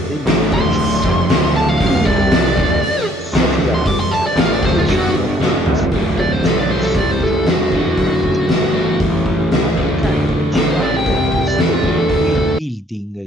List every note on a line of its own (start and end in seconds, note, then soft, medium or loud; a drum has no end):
0.00 1.76 A3 medium
0.00 1.76 D4 medium
0.00 1.76 F#4 medium
0.26 0.50 A1 loud
0.26 0.52 A2 loud
0.26 snare loud
0.26 open hi-hat medium
0.52 1.00 D1 loud
0.52 1.03 D2 loud
0.52 1.53 C6 loud
0.52 kick loud
0.78 open hi-hat medium
1.04 1.27 F1 medium
1.04 1.28 F2 loud
1.04 kick loud
1.28 1.76 D1 medium
1.28 1.79 D2 loud
1.28 snare loud
1.28 open hi-hat medium
1.56 1.68 A5 loud
1.69 2.05 F5 loud
1.80 2.04 D1 medium
1.80 2.05 D2 loud
1.80 1.97 A#3 medium
1.80 1.97 D#4 medium
1.80 1.97 G4 medium
1.80 kick medium
1.80 open hi-hat medium
1.95 5.86 A3 medium
1.95 5.86 D4 medium
1.95 5.86 F#4 medium
2.06 2.54 C2 medium
2.06 2.57 C3 loud
2.06 3.06 D5 loud
2.06 kick medium
2.31 snare loud
2.31 open hi-hat medium
2.57 2.81 D1 medium
2.57 2.82 D2 loud
2.57 kick medium
2.83 muted picked electric bass stroke soft
2.83 muted overdriven electric guitar stroke medium
2.83 open hi-hat medium
3.33 3.58 C2 medium
3.33 3.60 C3 loud
3.33 snare loud
3.33 open hi-hat medium
3.59 3.83 D1 medium
3.59 3.81 D2 medium
3.74 3.87 C6 loud
3.86 3.99 D6 loud
3.86 kick loud
3.86 open hi-hat medium
4.00 4.12 C6 loud
4.11 4.24 A5 medium
4.26 4.40 D5 loud
4.36 4.60 A1 loud
4.36 4.62 A2 loud
4.36 snare loud
4.36 open hi-hat medium
4.40 4.52 F5 loud
4.52 4.63 D5 loud
4.63 4.87 D1 loud
4.63 4.89 D2 loud
4.63 4.76 C5 loud
4.63 kick loud
4.78 4.90 F4 medium
4.88 5.36 G1 medium
4.88 5.39 G2 loud
4.88 5.14 F#4 loud
4.88 kick loud
4.88 open hi-hat medium
5.39 5.87 F1 loud
5.39 5.91 F2 loud
5.39 snare medium
5.66 mid tom medium
5.79 floor tom medium
5.91 6.41 D1 medium
5.91 6.67 D2 medium
5.91 6.68 A2 medium
5.91 6.68 D3 loud
5.91 kick medium
5.91 open hi-hat soft
6.18 6.32 D5 medium
6.18 kick medium
6.32 6.45 C5 medium
6.43 6.93 B1 medium
6.43 6.57 A4 medium
6.43 snare loud
6.43 open hi-hat soft
6.59 6.71 D5 medium
6.69 7.70 C3 medium
6.69 7.71 G3 loud
6.69 7.71 C4 loud
6.69 6.82 C5 medium
6.83 6.95 A4 medium
6.95 7.45 C2 medium
6.95 7.11 D5 medium
6.95 kick loud
6.95 open hi-hat soft
7.11 7.23 C5 medium
7.21 7.46 A4 medium
7.21 kick medium
7.45 7.95 E1 medium
7.45 8.98 F#4 medium
7.45 snare loud
7.45 open hi-hat soft
7.72 8.73 D2 medium
7.72 8.72 A2 medium
7.72 8.74 D3 medium
7.72 kick medium
7.97 8.47 F#1 medium
7.97 kick medium
7.97 open hi-hat soft
8.23 kick medium
8.48 8.98 G1 loud
8.48 snare loud
8.48 open hi-hat soft
8.74 9.75 A2 medium
8.74 9.76 E3 loud
8.74 9.76 A3 loud
9.00 9.50 A1 medium
9.00 kick loud
9.00 open hi-hat soft
9.26 kick medium
9.50 10.01 C#2 medium
9.50 snare loud
9.50 open hi-hat soft
9.77 10.02 A2 medium
9.77 10.02 E3 medium
9.77 10.01 A3 medium
9.77 kick medium
10.02 10.78 D2 medium
10.02 10.27 D2 medium
10.02 10.79 A2 medium
10.02 10.79 D3 medium
10.02 kick loud
10.02 open hi-hat soft
10.29 muted picked electric bass stroke soft
10.29 kick medium
10.53 11.04 A1 medium
10.53 snare loud
10.53 open hi-hat soft
10.58 10.70 A4 loud
10.70 10.81 C5 medium
10.80 11.82 C3 medium
10.80 11.82 G3 loud
10.80 11.83 C4 loud
10.80 10.94 D5 medium
10.97 11.45 G5 medium
11.06 11.56 C2 medium
11.06 kick loud
11.06 open hi-hat soft
11.32 kick medium
11.48 11.59 D5 medium
11.57 12.07 E2 medium
11.57 11.71 A4 medium
11.57 snare loud
11.57 open hi-hat soft
11.73 11.97 F4 medium
11.84 12.59 D2 medium
11.84 12.59 A2 medium
11.84 12.59 D3 loud
11.84 kick medium
11.98 12.35 A4 medium
12.10 12.59 D2 medium
12.10 kick loud
12.10 open hi-hat soft
12.35 12.59 A4 medium
12.35 kick medium